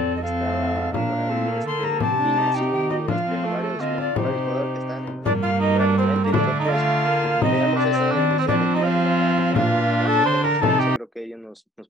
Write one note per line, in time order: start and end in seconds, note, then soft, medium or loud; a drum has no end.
0.00 0.93 F2 medium
0.00 0.21 C4 medium
0.00 0.22 A4 medium
0.00 0.13 D5 medium
0.16 0.19 D#5 medium
0.22 0.92 C4 medium
0.22 0.92 A4 medium
0.22 0.92 F5 medium
0.76 frame drum soft
0.93 1.66 A#2 medium
0.93 1.31 D4 medium
0.93 1.31 A#4 medium
0.93 1.63 F5 loud
0.93 frame drum medium
1.29 1.49 C4 medium
1.29 2.03 A4 medium
1.48 1.65 A#3 medium
1.65 2.03 D3 medium
1.65 2.03 A#3 medium
1.65 1.86 C6 loud
1.83 2.00 A#5 medium
1.83 frame drum soft
2.00 2.72 C3 medium
2.00 2.19 C4 medium
2.00 3.08 G4 medium
2.00 2.56 A5 loud
2.00 frame drum medium
2.20 2.39 D4 medium
2.38 2.55 D#4 medium
2.54 3.08 D#4 medium
2.54 2.71 G5 medium
2.72 3.09 D#3 medium
2.72 2.89 G5 medium
2.90 2.96 D#5 medium
2.90 frame drum soft
3.07 3.79 F3 medium
3.07 3.15 D4 medium
3.07 3.46 F4 medium
3.07 3.54 F5 medium
3.07 frame drum medium
3.27 3.46 C4 medium
3.44 3.82 A3 medium
3.44 3.62 A4 medium
3.62 3.82 A4 medium
3.79 4.15 D3 soft
3.79 4.15 C4 medium
3.79 4.18 F4 medium
3.79 3.97 D#5 medium
3.98 4.17 D5 medium
3.98 frame drum soft
4.16 5.05 C3 medium
4.16 5.05 D#4 medium
4.16 5.07 G4 medium
4.16 4.88 C5 medium
4.16 frame drum medium
5.07 frame drum soft
5.24 6.35 G2 medium
5.24 6.29 A#3 medium
5.24 5.33 D4 medium
5.24 5.31 D5 loud
5.24 frame drum medium
5.42 5.51 F4 medium
5.42 5.60 F5 loud
5.60 5.78 D#4 medium
5.60 5.78 D#5 loud
5.79 5.97 D4 loud
5.79 5.85 D5 medium
5.98 6.23 C4 medium
5.98 6.04 C5 loud
6.16 frame drum soft
6.24 6.32 A#3 medium
6.24 6.31 A#4 loud
6.32 7.40 D3 medium
6.32 6.68 A3 medium
6.32 6.59 D4 medium
6.32 frame drum medium
6.37 6.43 D5 loud
6.60 6.70 D#4 medium
6.64 6.71 D#5 loud
6.68 7.06 A3 medium
6.68 7.43 F4 loud
6.68 7.41 F5 loud
7.05 7.43 A#3 medium
7.24 frame drum soft
7.41 8.15 C3 medium
7.41 8.48 C4 medium
7.41 7.75 D#4 medium
7.41 7.77 D#5 loud
7.41 frame drum medium
7.76 7.84 D4 medium
7.76 7.97 D5 loud
7.94 8.13 C4 loud
7.94 8.13 C5 loud
8.12 8.48 D#3 medium
8.12 8.38 D4 loud
8.12 8.39 D5 loud
8.31 frame drum medium
8.39 8.47 C4 medium
8.39 8.47 C5 loud
8.48 9.56 F3 loud
8.48 8.83 C4 medium
8.48 8.76 D4 loud
8.48 8.54 D5 loud
8.48 frame drum medium
8.74 8.84 D#4 medium
8.74 8.87 D#5 loud
8.83 9.56 C4 medium
8.83 9.54 F4 loud
8.83 9.54 F5 loud
9.38 frame drum medium
9.54 10.27 A#2 medium
9.54 10.60 D4 medium
9.54 10.08 F4 loud
9.54 10.07 F5 loud
9.54 frame drum medium
10.07 10.25 A4 loud
10.07 10.28 A5 loud
10.25 10.62 D3 medium
10.25 10.43 C5 loud
10.25 10.46 C6 loud
10.44 10.61 A#4 loud
10.44 10.63 A#5 loud
10.44 frame drum soft
10.61 10.96 C3 loud
10.61 10.96 D#4 medium
10.61 10.80 A4 loud
10.61 10.81 A5 loud
10.61 frame drum medium
10.79 10.96 G4 loud
10.79 10.96 G5 loud